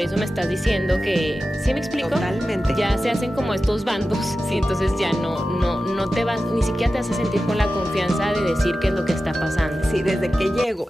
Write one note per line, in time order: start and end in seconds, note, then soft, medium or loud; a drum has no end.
0.00 0.37 G2 medium
0.00 0.11 A#3 medium
0.00 0.11 D4 medium
0.00 0.11 G4 soft
0.00 0.11 D5 medium
0.00 0.43 G6 medium
0.04 0.14 G1 medium
0.16 0.37 G1 medium
0.16 0.36 A#3 medium
0.16 0.36 D4 medium
0.16 0.37 G4 medium
0.16 0.37 A#4 medium
0.16 snare medium
0.16 closed hi-hat medium
0.39 0.62 G1 medium
0.39 0.61 A#3 medium
0.39 0.61 D4 medium
0.39 0.61 G4 medium
0.39 0.62 D5 medium
0.39 0.66 A6 medium
0.39 closed hi-hat medium
0.65 0.93 G1 medium
0.65 0.85 A#3 medium
0.65 0.86 D4 medium
0.65 0.86 G4 medium
0.65 0.86 C5 medium
0.65 0.76 A#6 loud
0.65 kick medium
0.65 closed hi-hat medium
0.90 1.12 G2 medium
0.90 1.10 A#3 medium
0.90 1.10 D4 medium
0.90 1.10 G4 medium
0.90 1.11 F5 medium
0.90 1.36 A#6 medium
0.90 kick medium
0.90 closed hi-hat medium
1.16 1.37 G1 medium
1.16 1.35 A#3 medium
1.16 1.35 D4 medium
1.16 1.35 G4 medium
1.16 1.36 D5 medium
1.16 snare medium
1.16 closed hi-hat medium
1.40 1.61 G1 medium
1.40 1.60 A#3 medium
1.40 1.60 D4 medium
1.40 1.60 G4 medium
1.40 1.60 D5 medium
1.40 2.43 A6 medium
1.40 closed hi-hat medium
1.54 closed hi-hat soft
1.66 1.86 A1 medium
1.66 2.36 A2 medium
1.66 1.85 C4 medium
1.66 1.85 E4 medium
1.66 1.85 A4 medium
1.66 1.85 E5 medium
1.66 kick medium
1.66 closed hi-hat medium
1.90 2.10 C4 medium
1.90 2.10 E4 medium
1.90 2.10 A4 medium
1.90 2.10 E5 medium
1.90 closed hi-hat medium
2.04 2.14 A1 medium
2.15 2.36 A1 medium
2.15 2.34 C4 medium
2.15 2.34 E4 medium
2.15 2.35 A4 medium
2.15 2.35 E5 medium
2.15 snare medium
2.15 closed hi-hat medium
2.40 2.61 A1 medium
2.40 2.59 C4 medium
2.40 2.59 E4 medium
2.40 2.59 A4 medium
2.40 2.60 E5 medium
2.40 2.65 F6 medium
2.40 closed hi-hat medium
2.64 2.85 A1 medium
2.64 2.84 C4 medium
2.64 2.84 E4 medium
2.64 2.85 A4 medium
2.64 2.85 E5 medium
2.64 3.35 E6 medium
2.64 kick medium
2.64 closed hi-hat medium
2.90 3.10 A2 medium
2.90 3.09 C4 medium
2.90 3.09 E4 medium
2.90 3.09 A4 medium
2.90 3.10 E5 medium
2.90 kick medium
2.90 closed hi-hat medium
3.02 snare soft
3.14 3.35 A1 medium
3.14 3.33 C4 medium
3.14 3.34 E4 medium
3.14 3.34 A4 medium
3.14 3.34 E5 medium
3.14 snare medium
3.14 closed hi-hat medium
3.38 3.80 G1 medium
3.38 4.09 G2 medium
3.38 3.78 A#3 medium
3.38 3.79 D4 medium
3.38 3.79 G4 medium
3.38 3.79 D5 medium
3.38 closed hi-hat soft
3.64 kick loud
3.64 closed hi-hat medium
3.88 4.08 A#3 medium
3.88 4.08 D4 medium
3.88 4.08 G4 medium
3.88 4.08 D5 medium
3.88 closed hi-hat medium
4.01 4.12 G1 medium
4.01 closed hi-hat soft
4.13 4.34 G1 medium
4.13 4.32 A#3 medium
4.13 4.32 D4 medium
4.13 4.33 G4 medium
4.13 4.33 D5 medium
4.13 4.65 A#5 medium
4.13 snare medium
4.13 closed hi-hat medium
4.37 4.58 G1 medium
4.37 4.57 A#3 medium
4.37 4.57 D4 medium
4.37 4.57 G4 medium
4.37 4.57 D5 medium
4.37 closed hi-hat medium
4.62 4.83 G1 loud
4.62 4.82 A#3 medium
4.62 4.82 D4 medium
4.62 4.82 G4 medium
4.62 4.83 F5 medium
4.62 5.01 D6 medium
4.62 kick medium
4.62 closed hi-hat medium
4.87 5.08 G2 medium
4.87 5.07 A#3 medium
4.87 5.07 D4 medium
4.87 5.07 G4 medium
4.87 5.07 A4 medium
4.87 kick medium
4.87 closed hi-hat medium
4.99 5.38 A#5 medium
4.99 snare soft
5.12 5.33 G1 medium
5.12 5.32 A#3 medium
5.12 5.32 D4 medium
5.12 5.32 G4 medium
5.12 5.32 D5 medium
5.12 snare medium
5.12 closed hi-hat medium
5.35 5.58 G1 medium
5.35 5.56 A#3 medium
5.35 5.56 D4 medium
5.35 5.57 G4 medium
5.35 5.57 C5 medium
5.35 5.62 C6 medium
5.35 closed hi-hat medium
5.60 5.82 A#1 medium
5.60 6.32 A#2 medium
5.60 5.81 A#3 medium
5.60 5.81 D4 medium
5.60 5.81 F4 medium
5.60 5.82 D5 loud
5.60 7.06 D6 medium
5.60 kick loud
5.60 closed hi-hat medium
5.86 6.06 A#3 medium
5.86 6.06 D4 medium
5.86 6.06 F4 medium
5.86 6.06 D5 medium
5.86 closed hi-hat medium
6.00 6.10 A#1 loud
6.00 closed hi-hat soft
6.12 6.32 A#1 medium
6.12 6.31 A#3 medium
6.12 6.31 D4 medium
6.12 6.31 F4 medium
6.12 6.31 D5 medium
6.12 snare medium
6.12 closed hi-hat medium
6.36 6.57 A#1 medium
6.36 6.55 A#3 medium
6.36 6.55 D4 medium
6.36 6.56 F4 medium
6.36 6.56 D5 medium
6.36 closed hi-hat medium
6.61 6.81 A#1 medium
6.61 6.80 A#3 medium
6.61 6.80 D4 medium
6.61 6.80 F4 medium
6.61 6.81 A4 loud
6.61 kick medium
6.61 closed hi-hat medium
6.86 7.13 A#2 medium
6.86 7.05 A#3 medium
6.86 7.05 D4 medium
6.86 7.05 F4 medium
6.86 7.06 D5 medium
6.86 kick medium
6.86 closed hi-hat soft
7.11 7.31 A#1 medium
7.11 7.30 A#3 medium
7.11 7.30 D4 medium
7.11 7.30 F4 medium
7.11 7.31 D5 medium
7.11 7.57 C6 medium
7.11 snare soft
7.23 snare medium
7.35 7.56 A#1 medium
7.35 7.55 A#3 medium
7.35 7.55 D4 medium
7.35 7.55 F4 medium
7.35 7.55 D5 medium
7.35 snare medium
7.48 snare medium
7.60 7.81 D#2 medium
7.60 8.31 D#3 medium
7.60 7.79 A#3 medium
7.60 7.80 D#4 medium
7.60 7.80 G4 medium
7.60 7.80 D5 loud
7.60 8.11 D6 medium
7.60 kick loud
7.60 crash medium
7.73 closed hi-hat soft
7.85 8.06 D#2 medium
7.85 8.05 A#3 medium
7.85 8.05 D#4 medium
7.85 8.05 G4 medium
7.85 8.05 D5 medium
7.85 closed hi-hat medium
7.97 closed hi-hat soft
8.09 8.31 D#2 medium
8.09 8.29 A#3 medium
8.09 8.29 D#4 medium
8.09 8.29 G4 medium
8.09 8.30 D#5 medium
8.09 8.36 D#6 medium
8.09 snare medium
8.09 clap medium
8.22 closed hi-hat soft
8.34 8.66 D#2 medium
8.34 8.54 A#3 medium
8.34 8.54 D#4 medium
8.34 8.54 G4 medium
8.34 8.54 D#5 medium
8.34 8.58 F6 medium
8.34 closed hi-hat medium
8.47 closed hi-hat soft
8.59 8.78 A#3 medium
8.59 8.79 D#4 medium
8.59 8.79 G4 medium
8.59 8.79 D5 loud
8.59 9.30 G6 medium
8.59 kick medium
8.59 closed hi-hat loud
8.84 9.05 D#2 medium
8.84 9.03 A#3 medium
8.84 9.03 D#4 medium
8.84 9.04 G4 medium
8.84 9.04 D5 medium
8.84 kick medium
8.84 closed hi-hat medium
8.97 closed hi-hat soft
9.08 9.30 D#2 medium
9.08 9.28 A#3 medium
9.08 9.28 D#4 medium
9.08 9.28 G4 medium
9.08 9.29 D5 medium
9.08 snare medium
9.08 clap medium
9.34 9.55 D#2 medium
9.34 9.53 A#3 medium
9.34 9.53 D#4 medium
9.34 9.54 G4 medium
9.34 9.54 C5 medium
9.34 10.30 G6 loud
9.34 closed hi-hat medium
9.46 closed hi-hat soft
9.58 9.79 D#2 loud
9.58 10.29 D#3 medium
9.58 9.78 A#3 medium
9.58 9.78 D#4 medium
9.58 9.78 G4 medium
9.58 9.78 D5 loud
9.58 kick loud
9.58 closed hi-hat loud
9.82 10.04 D#2 medium
9.82 10.02 A#3 medium
9.82 10.02 D#4 medium
9.82 10.03 G4 medium
9.82 10.03 A4 medium
9.82 kick medium
9.82 closed hi-hat medium
9.96 closed hi-hat soft
10.07 10.29 D#2 medium
10.07 10.27 A#3 medium
10.07 10.27 D#4 medium
10.07 10.27 G4 medium
10.07 10.28 D5 medium
10.07 snare medium
10.07 clap medium
10.33 10.64 D#2 medium
10.33 10.52 A#3 medium
10.33 10.52 D#4 medium
10.33 10.53 G4 medium
10.33 10.52 D5 medium
10.33 10.56 D#6 medium
10.33 kick medium
10.33 closed hi-hat medium
10.46 closed hi-hat medium
10.57 10.64 A#3 loud
10.57 10.64 D#4 medium
10.57 10.64 G4 medium
10.57 10.64 D5 loud
10.57 10.64 D6 medium
10.57 closed hi-hat loud